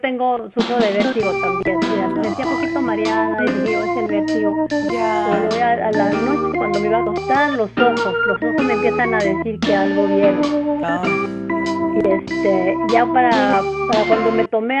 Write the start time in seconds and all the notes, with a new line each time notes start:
0.59 snare
0.79 snare
0.99 snare
1.04 C4
1.19 C2 G4, kick, open hi-hat
1.65 E4
1.82 G3 B3 E4, snare, closed hi-hat
2.16 D#4
2.23 C2 E4, open hi-hat
2.43 G1 E4, kick, open hi-hat
3.05 cross-stick, closed hi-hat
3.38 B3
3.47 F3 G#3 C4 D4, open hi-hat
3.66 A#1 F4, kick, open hi-hat
4.09 D#4
4.28 closed hi-hat
4.70 D4, open hi-hat
4.89 F1 F4, kick, open hi-hat
5.31 F3 G#3 D4
5.51 cross-stick, closed hi-hat
5.91 A#2 D4, open hi-hat
6.12 D#2 D#3 A#3 D4 G4, kick, open hi-hat
6.55 F4
6.73 closed hi-hat
7.16 G4, open hi-hat
7.35 A#1 D5, kick, open hi-hat
7.77 D#3 A#3 D4 G4 A#4
7.97 cross-stick, closed hi-hat
8.42 D#4
8.58 E2 E3 B3 D4 G#4, kick, open hi-hat
9.04 F#4
9.20 closed hi-hat
9.24 E4
9.62 D4, snare, ride
9.81 B1
10.23 E3 B3 D4 G#4
10.43 cross-stick, closed hi-hat
10.88 D4
11.03 A1 G3 C4 E4 G4, kick, open hi-hat
11.50 E4
11.65 G1, closed hi-hat
12.11 E4
12.27 C2 E4, kick, open hi-hat
12.89 cross-stick, closed hi-hat
13.30 C2, snare, open hi-hat
13.35 C4
13.50 D2 G4, kick, open hi-hat
13.92 F4, snare, ride
14.12 D3 A3 C4 F4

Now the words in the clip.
tengo, sufro de vértigo también, me sentía un poquito mareada y dije yo, es el vértigo. Ya. Pero luego a, la noche cuando me iba a acostar, los ojos, los ojos me empiezan a decir que algo viene. Ay, Dios mío. Y este, ya para, para cuando me tomé